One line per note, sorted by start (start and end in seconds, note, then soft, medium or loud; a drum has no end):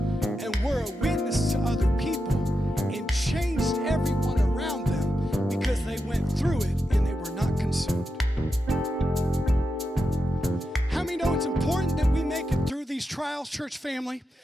0.00 0.14 G#1 medium
0.00 1.01 A#3 medium
0.00 1.03 C4 medium
0.00 1.04 D#4 medium
0.00 1.05 F4 loud
0.22 0.34 G#2 medium
0.22 mid tom medium
0.22 cabasa medium
0.40 cabasa soft
0.54 finger snap medium
0.54 kick loud
0.54 cabasa soft
0.71 0.81 F1 medium
0.86 cabasa medium
1.01 1.13 G#1 loud
1.01 1.77 A#3 medium
1.01 1.78 C4 medium
1.01 1.79 D#4 medium
1.01 cabasa soft
1.05 1.79 F4 medium
1.18 cabasa soft
1.34 1.74 G#1 loud
1.34 mid tom medium
1.49 cabasa medium
1.66 cabasa soft
1.80 1.93 G1 loud
1.80 3.53 A#3 medium
1.80 3.54 C4 medium
1.80 3.54 F4 medium
1.80 3.55 A4 medium
1.80 kick loud
1.80 cabasa soft
2.13 cabasa medium
2.30 2.69 G1 medium
2.30 mid tom medium
2.30 cabasa soft
2.46 cabasa soft
2.77 2.89 G2 medium
2.77 mid tom medium
2.77 cabasa medium
2.95 cabasa soft
3.09 finger snap medium
3.09 kick loud
3.09 cabasa soft
3.26 3.36 F1 medium
3.26 mid tom medium
3.41 kick medium
3.41 cabasa medium
3.56 3.68 G1 loud
3.56 4.32 A#3 medium
3.56 4.33 C4 medium
3.56 4.34 F4 medium
3.56 cabasa soft
3.60 4.34 A4 loud
3.74 cabasa soft
3.90 4.29 G1 loud
4.06 cabasa medium
4.23 cabasa soft
4.35 4.48 G1 loud
4.35 6.09 A#3 medium
4.35 6.09 C4 medium
4.35 6.10 F4 medium
4.35 6.11 A4 medium
4.35 kick loud
4.35 cabasa soft
4.69 cabasa medium
4.86 5.25 G1 medium
4.86 mid tom medium
4.86 cabasa soft
5.01 cabasa soft
5.33 5.82 G2 medium
5.33 mid tom medium
5.33 cabasa medium
5.51 cabasa soft
5.64 finger snap medium
5.64 kick loud
5.64 cabasa soft
5.82 6.15 D2 medium
5.97 cabasa medium
6.14 6.46 G1 medium
6.14 cabasa soft
6.29 cabasa soft
6.45 6.84 F1 medium
6.45 mid tom medium
6.61 cabasa medium
6.78 cabasa soft
6.90 7.04 F1 loud
6.90 8.64 C4 medium
6.90 8.65 D#4 medium
6.90 8.65 G4 medium
6.90 kick loud
6.90 cabasa soft
6.94 8.66 A4 medium
7.25 cabasa medium
7.41 7.80 F1 medium
7.41 mid tom medium
7.41 cabasa soft
7.57 cabasa soft
7.88 7.99 F2 medium
7.88 mid tom medium
7.88 cabasa medium
8.06 cabasa soft
8.20 finger snap medium
8.20 kick loud
8.20 cabasa soft
8.37 8.47 D#2 medium
8.37 mid tom medium
8.52 kick medium
8.52 cabasa medium
8.67 8.79 F1 loud
8.67 9.43 C4 medium
8.67 9.44 D#4 medium
8.67 9.45 G4 medium
8.67 9.45 A4 loud
8.67 cabasa soft
8.85 cabasa soft
9.01 9.39 F1 loud
9.16 cabasa medium
9.34 cabasa soft
9.46 9.59 F1 loud
9.46 11.19 C4 medium
9.46 11.20 D#4 medium
9.46 11.21 G4 medium
9.46 11.21 A4 medium
9.46 kick loud
9.46 cabasa soft
9.80 cabasa medium
9.97 10.35 F1 medium
9.97 mid tom medium
9.97 cabasa soft
10.12 cabasa soft
10.43 10.55 F2 medium
10.43 mid tom medium
10.43 cabasa medium
10.61 cabasa soft
10.75 finger snap medium
10.75 kick loud
10.75 cabasa soft
10.92 11.02 D#2 medium
11.08 cabasa medium
11.22 11.34 F1 loud
11.22 11.98 C4 medium
11.22 11.99 D#4 medium
11.22 12.00 G4 medium
11.22 cabasa soft
11.26 12.00 A4 loud
11.40 cabasa soft
11.56 11.95 F1 loud
11.56 mid tom medium
11.72 cabasa medium
11.89 cabasa soft
12.01 12.14 F1 loud
12.01 12.70 C4 medium
12.01 12.70 D#4 medium
12.01 12.70 G4 medium
12.01 12.70 A4 medium
12.01 kick loud
12.01 cabasa soft
12.35 cabasa medium
12.51 12.70 F1 medium
12.51 mid tom medium
12.51 cabasa soft